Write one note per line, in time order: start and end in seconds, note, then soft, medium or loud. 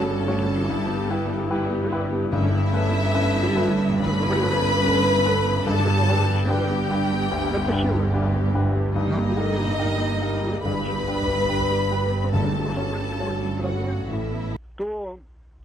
0.00 2.27 G1 medium
0.00 0.69 G2 medium
0.00 2.28 G2 medium
0.00 0.27 C#4 medium
0.00 0.28 F#4 medium
0.00 1.92 A4 medium
0.00 0.28 C#5 medium
0.00 1.91 A5 loud
0.06 0.27 C#4 medium
0.06 0.27 A4 medium
0.26 0.47 A3 medium
0.26 0.64 C#4 medium
0.26 0.47 F#4 medium
0.26 0.65 F#4 medium
0.26 0.65 C#5 medium
0.46 0.68 C#4 medium
0.46 0.67 A4 medium
0.66 1.08 G2 medium
0.66 0.86 G3 medium
0.66 0.86 E4 medium
0.87 1.08 B3 medium
0.87 1.09 G4 medium
1.08 1.29 G3 medium
1.08 1.29 E4 medium
1.08 1.47 E4 medium
1.08 1.47 G4 medium
1.08 1.47 B4 medium
1.28 1.49 B3 medium
1.28 1.49 G4 medium
1.48 1.68 G3 medium
1.48 1.68 E4 medium
1.48 1.87 E4 medium
1.48 1.87 G4 medium
1.48 1.87 B4 medium
1.69 1.90 B3 medium
1.69 1.90 G4 medium
1.90 2.11 G3 medium
1.90 2.11 E4 medium
1.90 2.28 E4 medium
1.90 2.28 G4 medium
1.90 2.28 B4 medium
2.11 2.31 B3 medium
2.11 2.31 G4 medium
2.31 5.62 G1 medium
2.31 5.62 G2 medium
2.31 3.52 G2 medium
2.31 2.71 G2 medium
2.31 2.50 A3 medium
2.31 2.50 C#4 medium
2.31 3.96 E4 medium
2.31 3.96 E5 loud
2.50 2.71 B3 medium
2.50 2.71 E4 medium
2.71 2.92 A3 medium
2.71 2.92 C#4 medium
2.71 3.09 C#4 medium
2.71 3.10 A4 medium
2.71 3.10 B4 medium
2.91 3.12 B3 medium
2.91 3.12 E4 medium
3.12 3.32 A3 medium
3.12 3.32 C#4 medium
3.12 3.53 C#4 medium
3.12 3.53 A4 medium
3.12 3.53 B4 medium
3.34 3.56 B3 medium
3.34 3.56 E4 medium
3.56 3.78 A3 medium
3.56 3.96 C#4 medium
3.56 3.78 C#4 medium
3.56 3.96 A4 medium
3.56 3.96 B4 medium
3.79 4.00 B3 medium
3.79 4.00 E4 medium
4.00 4.41 G2 medium
4.00 4.20 A3 medium
4.00 4.20 C#4 medium
4.00 5.66 B4 loud
4.00 5.66 B5 loud
4.22 4.42 B3 medium
4.22 4.42 E4 medium
4.42 4.63 A3 medium
4.42 4.80 C#4 medium
4.42 4.63 C#4 medium
4.42 4.80 A4 medium
4.42 4.80 B4 medium
4.63 4.84 B3 medium
4.63 4.84 E4 medium
4.83 5.03 A3 medium
4.83 5.20 C#4 medium
4.83 5.03 C#4 medium
4.83 5.21 A4 medium
4.83 5.21 B4 medium
5.04 5.25 B3 medium
5.04 5.25 E4 medium
5.25 5.46 A3 medium
5.25 5.62 C#4 medium
5.25 5.46 C#4 medium
5.25 5.63 A4 medium
5.25 5.63 B4 medium
5.46 5.66 B3 medium
5.46 5.66 E4 medium
5.66 10.60 G1 medium
5.66 10.60 G2 medium
5.66 6.06 G2 medium
5.66 5.85 G3 medium
5.66 5.86 D4 medium
5.66 6.49 A4 loud
5.66 6.49 A5 loud
5.87 6.08 B3 medium
5.87 6.07 G4 medium
6.08 6.28 G3 medium
6.08 6.28 D4 medium
6.08 6.45 D4 medium
6.08 6.45 G4 medium
6.08 6.45 B4 medium
6.29 6.49 B3 medium
6.29 6.49 G4 medium
6.48 6.68 G3 medium
6.48 6.68 D4 medium
6.48 6.86 D4 medium
6.48 8.49 G4 medium
6.48 6.86 G4 medium
6.48 6.86 B4 medium
6.48 8.53 G5 loud
6.70 6.90 B3 medium
6.70 6.90 G4 medium
6.90 7.10 G3 medium
6.90 7.10 D4 medium
6.90 7.27 D4 medium
6.90 7.27 G4 medium
6.90 7.27 B4 medium
7.11 7.31 B3 medium
7.11 7.31 G4 medium
7.31 7.71 D2 medium
7.31 7.50 G3 medium
7.31 7.50 D4 medium
7.51 7.72 B3 medium
7.51 7.72 G4 medium
7.71 7.92 G3 medium
7.71 7.92 D4 medium
7.71 8.09 D4 medium
7.71 8.09 G4 medium
7.71 8.09 B4 medium
7.92 8.13 B3 medium
7.92 8.12 G4 medium
8.12 8.31 G3 medium
8.12 8.31 D4 medium
8.12 8.50 D4 medium
8.12 8.50 G4 medium
8.12 8.50 B4 medium
8.33 8.53 B3 medium
8.33 8.53 G4 medium
8.54 8.74 G3 medium
8.54 8.74 D4 medium
8.54 8.91 D4 medium
8.54 8.91 G4 medium
8.54 8.91 B4 medium
8.74 8.95 B3 medium
8.74 8.95 G4 medium
8.94 9.35 G2 medium
8.94 9.14 G3 medium
8.94 10.60 D#4 medium
8.94 9.14 D#4 medium
8.94 10.60 D#5 loud
9.15 9.36 A#3 medium
9.15 9.36 G4 medium
9.37 9.57 G3 medium
9.37 9.57 D#4 medium
9.37 9.74 D#4 medium
9.37 9.74 G4 medium
9.37 9.74 A#4 medium
9.57 9.78 A#3 medium
9.57 9.78 G4 medium
9.78 9.97 G3 medium
9.78 9.97 D#4 medium
9.78 10.17 D#4 medium
9.78 10.17 G4 medium
9.78 10.17 A#4 medium
9.98 10.20 A#3 medium
9.98 10.20 G4 medium
10.20 10.42 G3 medium
10.20 10.42 D#4 medium
10.20 10.61 D#4 soft
10.20 10.61 G4 medium
10.20 10.61 A#4 medium
10.42 10.64 A#3 medium
10.42 10.64 G4 medium
10.64 14.05 G1 medium
10.64 14.05 G2 medium
10.64 11.87 G2 medium
10.64 11.06 G2 medium
10.64 10.84 G3 medium
10.64 10.84 D4 medium
10.64 12.33 B4 loud
10.64 12.33 B5 loud
10.86 11.07 B3 medium
10.86 11.07 G4 medium
11.08 11.28 G3 medium
11.08 11.28 D4 medium
11.08 11.45 D4 soft
11.08 11.45 G4 soft
11.08 11.46 B4 medium
11.29 11.49 B3 medium
11.29 11.49 G4 medium
11.49 11.69 G3 medium
11.49 11.87 D4 soft
11.49 11.69 D4 medium
11.49 11.87 G4 soft
11.49 11.87 B4 soft
11.70 11.91 B3 medium
11.70 11.91 G4 medium
11.91 12.12 G3 medium
11.91 12.29 D4 soft
11.91 12.12 D4 medium
11.91 12.29 G4 soft
11.91 12.29 B4 soft
12.12 12.33 B3 medium
12.12 12.33 G4 medium
12.33 12.74 G2 medium
12.33 13.60 G2 medium
12.33 12.52 A3 medium
12.33 12.53 C#4 medium
12.33 13.61 A4 medium
12.33 13.62 A5 loud
12.53 12.75 F#3 medium
12.53 12.73 A3 soft
12.75 12.95 A3 soft
12.75 12.97 C#4 soft
12.75 13.15 C#4 soft
12.75 13.16 F#4 soft
12.75 13.16 C#5 soft
12.97 13.19 F#3 soft
12.97 13.16 A3 medium
13.18 13.39 A3 soft
13.18 13.39 C#4 medium
13.18 13.60 C#4 soft
13.18 13.60 F#4 soft
13.18 13.60 C#5 soft
13.41 13.63 F#3 soft
13.41 13.62 A3 soft
13.63 13.85 A3 soft
13.63 13.86 C#4 soft
13.63 14.05 C#4 soft
13.63 14.09 F#4 medium
13.63 14.06 F#4 soft
13.63 14.06 C#5 soft
13.63 14.09 F#5 medium
13.86 14.09 F#3 soft
13.86 14.07 A3 soft
14.08 14.56 A1 medium
14.08 14.56 A2 medium
14.08 14.54 A2 medium
14.08 14.30 A3 soft
14.08 14.30 C#4 soft
14.08 14.56 E4 medium
14.08 14.56 E5 medium
14.31 14.55 B3 soft
14.31 14.55 E4 soft